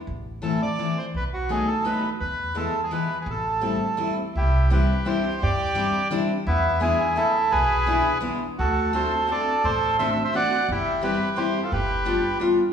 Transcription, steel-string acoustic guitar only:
\new Staff \with { instrumentName = "Steel-string acoustic guitar" } { \time 3/4 \key a \minor \tempo 4 = 170 r4 <e a c' e'>8 r8 <e a c' e'>8 r8 | r4 <fis a b dis'>8 r8 <fis a b dis'>8 r8 | r4 <e gis b e'>8 r8 <e gis b e'>8 r8 | r4 <g a c' e'>8 r8 <g a c' e'>8 r8 |
\key c \major r4 <g c' d' e'>8 r8 <g c' d' e'>8 r8 | r4 <g c' d' e'>8 r8 <g c' d' e'>8 r8 | r4 <gis b d' e'>8 r8 <gis b d' e'>8 r8 | r4 <gis b d' e'>8 r8 <gis b d' e'>8 r8 |
r4 <a c' d' fis'>8 r8 <a c' d' fis'>8 r8 | r4 <a c' d' fis'>8 r8 <a c' d' fis'>8 r8 | r4 <g c' e' g'>8 r8 <g c' e' g'>8 r8 | r4 <g b d' f'>8 r8 <g b d' f'>8 r8 | }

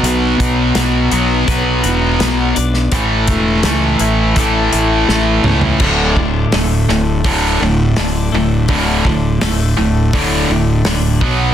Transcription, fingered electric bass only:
\new Staff \with { instrumentName = "Fingered electric bass" } { \clef bass \time 4/4 \key d \major \tempo 4 = 83 b,,8 b,,8 b,,8 b,,8 b,,8 e,,8 b,,8 b,,8 | a,,8 e,,8 cis,8 a,,8 a,,8 a,,8 a,,8 cis,8 | d,,4 d,,8 d,,8 d,,8 d,,8 d,,8 d,,8 | d,,8 d,,8 d,,8 d,,8 d,,8 d,,8 d,,8 b,,8 | }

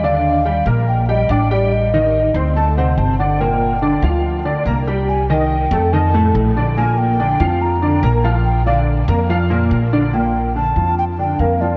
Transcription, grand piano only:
\new Staff \with { instrumentName = "Grand piano" } { \time 4/4 \key bes \major \tempo 4 = 142 <d d' d''>4 <g g' g''>8 <bes bes' bes''>4 <g g' g''>8 <d' d'' d'''>8 <g g' g''>8~ | <g g' g''>8 <ees ees' ees''>4 <c' c'' c'''>8 <a a' a''>8 <c c' c''>4 <d d' d''>8 | <bes, bes bes'>4 <d d' d''>8 <f f' f''>4 <d d' d''>8 <bes bes' bes''>8 <g g' g''>8~ | <g g' g''>8 <ees ees' ees''>4 <a a' a''>8 <ees ees' ees''>8 <a, a a'>4 <d d' d''>8 |
<bes, bes bes'>4 <d d' d''>8 <f f' f''>4 <d d' d''>8 <bes bes' bes''>8 <f f' f''>8~ | <f f' f''>8 <d d' d''>4 <bes bes' bes''>8 <f f' f''>8 <bes, bes bes'>4 <d d' d''>8 | <bes, bes>4 <d d'>8 <f f'>4 <d d'>8 <bes bes'>8 <f f'>8 | }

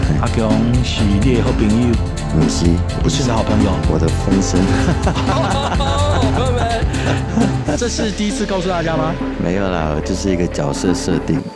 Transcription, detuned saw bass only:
\new Staff \with { instrumentName = "Detuned saw bass" } { \clef bass \time 4/4 \key d \minor \tempo 4 = 126 d,,2 a,,4 a,,8 d,,8 | d,,2 d,,2 | f,,2 c,4 c,8 f,,8 | f,,2 f,,8 c,4. |
d,,1~ | d,,1 | }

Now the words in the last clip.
阿强是你的好朋友。不是，不是你的好朋友，我的分身。朋友们，这是第一次告诉大家吗？没有啦，这是一个角色设定。